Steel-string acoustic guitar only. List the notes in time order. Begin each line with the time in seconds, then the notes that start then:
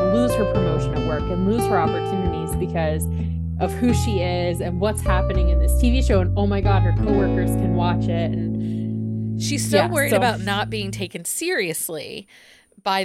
Already playing: A2 F#4 D5
0.30 C5
0.55 C3 A4
0.95 B2 A4
1.19 A2
1.59 G4
1.85 A3 A4
2.51 E3
3.19 A3
3.61 G4
3.89 E3 G#4
4.62 G#3
5.06 D5
5.35 B2
6.13 G#3
6.65 G#4
6.98 A2
7.03 A3
7.08 C#4
7.13 F#4
7.18 B4